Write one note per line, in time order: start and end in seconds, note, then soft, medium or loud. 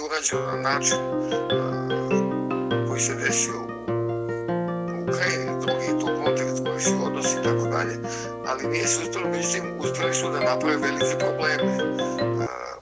0.33 1.50 C3 medium
0.53 1.71 G4 medium
0.73 1.31 F4 medium
0.91 1.90 C4 medium
0.91 1.32 C5 medium
1.12 2.30 D#4 medium
1.32 2.50 F4 medium
1.32 1.52 A#4 medium
1.50 2.74 C3 medium
1.50 1.91 C5 medium
1.72 3.13 G4 medium
1.90 3.71 C4 medium
1.90 1.99 A#4 medium
2.11 2.74 G3 medium
2.11 2.51 A4 medium
2.31 3.55 D#4 medium
2.50 4.01 F4 medium
2.50 2.69 G4 medium
2.71 3.87 A#2 medium
2.71 3.12 A#4 medium
2.90 3.90 F5 medium
3.10 3.68 D#5 medium
3.29 5.22 A#3 medium
3.49 4.59 D5 medium
3.69 4.74 D#5 medium
3.88 5.12 A#2 medium
4.09 5.09 F5 medium
4.29 5.56 A#4 medium
4.48 5.12 F3 medium
4.68 5.79 D5 medium
4.88 5.95 D#5 medium
5.07 6.25 C3 medium
5.27 6.68 G4 medium
5.47 6.06 F4 medium
5.67 6.65 C4 medium
5.67 6.08 C5 medium
5.87 7.05 D#4 medium
6.06 7.24 F4 medium
6.06 6.16 A#4 medium
6.26 7.49 C3 medium
6.26 6.67 C5 medium
6.65 8.45 C4 medium
6.65 6.86 A#4 medium
6.85 7.49 G3 medium
6.85 7.23 C5 medium
7.05 8.30 D#4 medium
7.24 8.76 F4 medium
7.24 7.36 C5 medium
7.37 7.44 C5 medium
7.45 8.63 A#2 medium
7.45 7.86 A#4 medium
7.65 8.64 F5 medium
7.84 8.43 D#5 medium
8.04 9.97 A#3 medium
8.24 9.35 D5 medium
8.44 9.50 D#5 medium
8.64 9.87 A#2 medium
8.84 9.84 F5 medium
9.04 10.31 A#4 medium
9.24 9.87 F3 medium
9.44 10.54 D5 medium
9.64 10.71 D#5 medium
9.84 11.00 C3 medium
10.03 11.21 G4 medium
10.03 10.43 C5 medium
10.23 10.82 F4 soft
10.41 11.42 C4 medium
10.41 10.97 D#5 medium
10.62 11.81 D#4 medium
10.82 12.00 F4 medium
11.01 12.25 C3 medium
11.01 11.21 C5 medium
11.21 12.46 G4 medium
11.21 11.61 D5 medium
11.42 12.46 C4 medium
11.59 12.25 G3 medium
11.59 11.80 C5 medium
11.79 12.46 D#4 medium
11.79 12.00 A#4 medium
11.99 12.46 F4 medium
11.99 12.08 C5 medium
12.19 12.46 A#2 medium
12.19 12.46 D5 medium
12.40 12.46 F5 medium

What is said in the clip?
urađeno na način eh, koji se desio u, u Ukrajini, drugi je to kontekst, drugi su odnosi i tako dalje, ali nije se uspjelo, međutim, uspjeli su da naprave velike probleme. Eh,